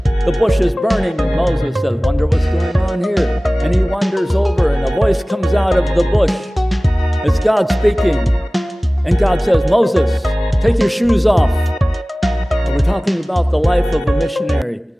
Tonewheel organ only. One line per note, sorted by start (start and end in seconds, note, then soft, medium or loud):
0.05 0.45 A#3 loud
0.05 0.45 F#4 medium
0.05 0.45 G#4 loud
0.48 0.69 A#3 medium
0.48 0.69 F#4 medium
0.48 0.69 G#4 medium
0.90 1.11 A#3 medium
0.90 1.12 F#4 medium
0.90 1.12 G#4 medium
1.18 1.45 A#3 medium
1.18 1.45 C4 medium
1.18 1.45 G#4 loud
1.47 1.68 A#3 medium
1.47 1.68 C4 medium
1.47 1.68 G#4 medium
2.32 2.72 A#3 medium
2.32 2.72 D#4 medium
2.32 2.72 F#4 loud
2.75 2.95 A#3 medium
2.75 2.95 D#4 medium
2.75 2.95 F#4 medium
3.16 3.38 A#3 medium
3.16 3.38 D#4 medium
3.16 3.38 F#4 medium
3.45 3.71 A#3 loud
3.45 3.71 C#4 medium
3.45 3.71 F4 loud
3.73 3.94 A#3 medium
3.73 3.94 C#4 medium
3.73 3.95 F4 medium
4.58 4.98 A#3 loud
4.58 4.98 F#4 medium
4.58 4.98 G#4 loud
5.01 5.22 A#3 medium
5.01 5.22 F#4 medium
5.01 5.22 G#4 medium
5.43 5.64 A#3 medium
5.43 5.64 F#4 medium
5.43 5.64 G#4 medium
5.71 5.98 C4 loud
5.71 5.98 G#4 medium
5.71 5.98 A#4 loud
6.00 6.21 C4 medium
6.00 6.21 G#4 medium
6.00 6.21 A#4 medium
6.85 7.24 D#4 loud
6.85 7.25 F#4 medium
6.85 7.25 A#4 loud
7.28 7.48 D#4 medium
7.28 7.48 F#4 medium
7.28 7.48 A#4 medium
7.69 7.91 D#4 medium
7.69 7.91 F#4 medium
7.69 7.91 A#4 medium
7.98 8.24 C#4 loud
7.98 8.24 F4 medium
7.98 8.24 A#4 loud
8.26 8.47 C#4 medium
8.26 8.47 F4 medium
8.26 8.47 A#4 medium
9.11 9.51 A#3 loud
9.11 9.51 F#4 medium
9.11 9.51 G#4 loud
9.54 9.74 A#3 medium
9.54 9.75 F#4 medium
9.54 9.75 G#4 medium
9.96 10.17 A#3 medium
9.96 10.17 F#4 medium
9.96 10.17 G#4 medium
10.24 10.50 C4 loud
10.24 10.50 G#4 medium
10.24 10.51 A#4 loud
10.52 10.74 C4 medium
10.52 10.74 G#4 medium
10.52 10.74 A#4 medium
11.37 11.77 D#4 loud
11.37 11.77 F#4 medium
11.37 11.77 A#4 loud
11.81 12.01 D#4 medium
11.81 12.01 F#4 medium
11.81 12.01 A#4 medium
12.22 12.43 D#4 medium
12.22 12.43 F#4 medium
12.22 12.44 A#4 medium
12.50 12.77 C#4 loud
12.50 12.77 F4 medium
12.50 12.77 A#4 loud
12.79 13.00 C#4 medium
12.79 13.00 F4 medium
12.79 13.00 A#4 medium
13.64 14.04 A#3 loud
13.64 14.04 F#4 medium
13.64 14.04 G#4 loud
14.07 14.27 A#3 medium
14.07 14.27 F#4 medium
14.07 14.28 G#4 medium
14.49 14.62 A#3 medium
14.49 14.62 F#4 medium
14.49 14.62 G#4 medium